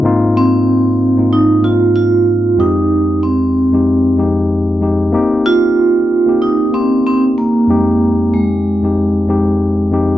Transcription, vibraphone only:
X:1
M:4/4
L:1/8
Q:"Swing 16ths" 1/4=94
K:Fm
V:1 name="Vibraphone"
z C3 E F F2 | E2 C3 z3 | z F3 E C C B,- | B,2 A,4- A, z |]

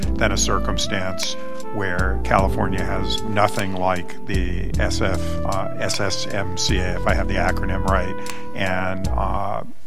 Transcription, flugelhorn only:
X:1
M:6/8
L:1/16
Q:3/8=51
K:Am
V:1 name="Flugelhorn"
z2 d2 e e c2 A2 G A | A8- A2 z2 | z2 d2 e e c2 A2 ^G B | B8- B2 z2 |]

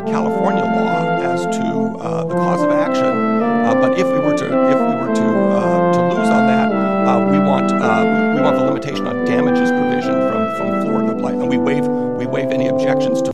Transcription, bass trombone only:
X:1
M:4/4
L:1/8
Q:1/4=108
K:F
V:1 name="Bass trombone" clef=bass
F,,6- F,, z | C,,4 D,,2 F,,2 | E,,4 F,, D,, C,, D,, | C,, A,, G,, E,, F,, G,, G,, A,, |
G,, F,, E,, D,, C,, z E,,2 | G,, E, D, =B,, C, D, D, E, |]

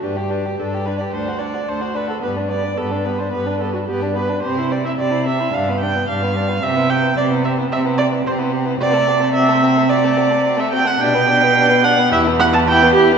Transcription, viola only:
X:1
M:4/4
L:1/16
Q:1/4=109
K:G
V:1 name="Viola"
G4 A2 B d c2 d2 c2 B A | B2 d2 A2 B c B2 A F G2 B2 | c2 d e d2 e2 =f2 g2 f4 | e2 g2 d2 e2 e2 d2 c2 z2 |
d4 e4 d4- d e g f | g6 f2 e2 f a g2 G2 |]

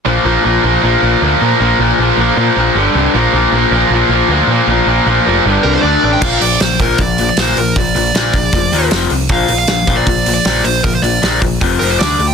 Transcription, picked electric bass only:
X:1
M:4/4
L:1/8
Q:1/4=156
K:Bb
V:1 name="Picked electric bass" clef=bass
B,,, B,,, B,,, B,,, B,,, B,,, D,, B,, | B,,, B,,, B,,, B,,, B,, B,,, G,,, C,, | B,,, B,,, B,,, B,,, B,,, B,,, D,, B,, | B,,, B,,, B,,, F,,, G,,, C,, D,, A,,, |
B,,, B,,, B,,, B,,, B,,,2 B,,, B,,, | B,,, B,,, B,,, B,,, F,,, E,, F,,, C,, | B,,, B,,, B,,, B,,, B,,,2 B,,, B,,, | B,,, B,,, B,,, B,,, F,,, F,,, D,, D,, |]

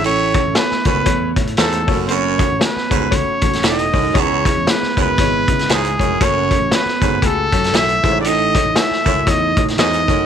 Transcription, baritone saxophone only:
X:1
M:4/4
L:1/16
Q:"Swing" 1/4=117
K:Alyd
V:1 name="Baritone saxophone" clef=bass
A,,3 z3 F,,2 z4 G,,2 F,,2 | F,,3 z3 G,,2 z4 A,,2 F,,2 | E,,3 z3 F,,2 z4 G,,2 F,,2 | F,,3 z3 G,,2 z4 A,,2 G,,2 |
A,,3 z3 F,,2 z4 G,,2 F,,2 |]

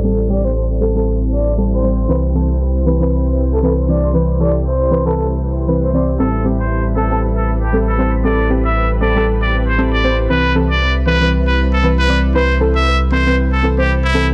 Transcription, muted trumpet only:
X:1
M:4/4
L:1/16
Q:"Swing 16ths" 1/4=117
K:C
V:1 name="Muted trumpet"
z16 | z16 | z16 | A2 z c2 z A2 z A z G z A2 z |
d2 z e2 z d2 z d z c z d2 z | B2 z d2 z B2 z B z A z B2 z | c2 z e2 z c2 z A z G z E2 z |]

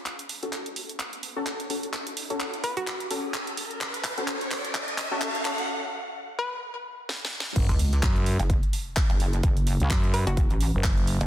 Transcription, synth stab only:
X:1
M:4/4
L:1/16
Q:"Swing 16ths" 1/4=128
K:F#m
V:1 name="Synth stab"
z3 [CFA]8 [CFA] z2 [CFA] z | z3 [CFA] z6 [CFA] z4 z | z3 [CFA]8 [CFA] z2 [CFA] z | z16 |
z16 | z16 |]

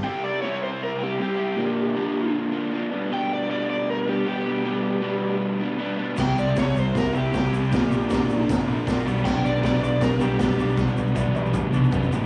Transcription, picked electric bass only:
X:1
M:4/4
L:1/8
Q:1/4=156
K:G
V:1 name="Picked electric bass" clef=bass
z8 | z8 | z8 | z8 |
C,, C,, C,, C,, C,, C,, C,, C,, | _B,,, B,,, B,,, B,,, G,,, B,,, B,,, =B,,, | B,,, B,,, B,,, B,,, B,,, B,,, B,,, B,,, | B,,, B,,, B,,, B,,, A,,, B,,, F,, A,,, |]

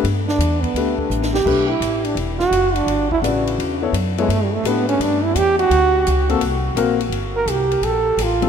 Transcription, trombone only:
X:1
M:4/4
L:1/8
Q:"Swing" 1/4=170
K:Edor
V:1 name="Trombone"
z D2 B,2 A, z G- | G E2 D z F2 D- | D E z4 z ^G, | (3A, G, A, B, C D E G F- |
F4 z4 | [K:Gm] z B G2 A2 F2 |]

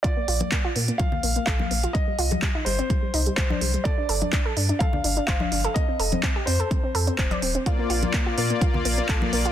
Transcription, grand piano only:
X:1
M:4/4
L:1/8
Q:1/4=126
K:Bb
V:1 name="Grand piano"
d4 f2 f2 | e3 c3 c2 | d4 f2 f2 | e3 c3 c2 |
z8 |]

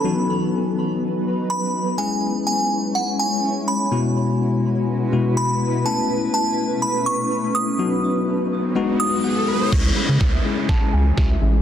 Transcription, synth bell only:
X:1
M:4/4
L:1/8
Q:1/4=124
K:C#m
V:1 name="Synth bell"
b z4 z b2 | g2 g2 f g2 b- | b z4 z b2 | a2 a2 b c'2 d'- |
d' z4 d'3 | c' b3 a g3 |]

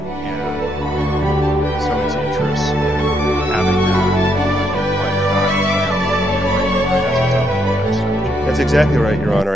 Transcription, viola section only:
X:1
M:3/4
L:1/8
Q:1/4=153
K:D
V:1 name="Viola section"
z2 A2 F2 | G2 B4 | A4 F2- | F4 d2 |
B2 d2 e2 | d2 c4- | c2 B2 A2 | F4- F z |]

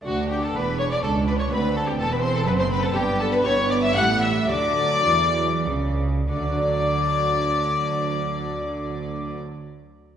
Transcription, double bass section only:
X:1
M:3/4
L:1/8
Q:1/4=110
K:D
V:1 name="Double bass section" clef=bass
D,,2 E,,,2 C,,2 | D,,2 E,,,2 F,,,2 | G,,,2 G,,,2 A,,,2 | D,,2 E,,2 C,,2 |
D,,6- | D,,6 |]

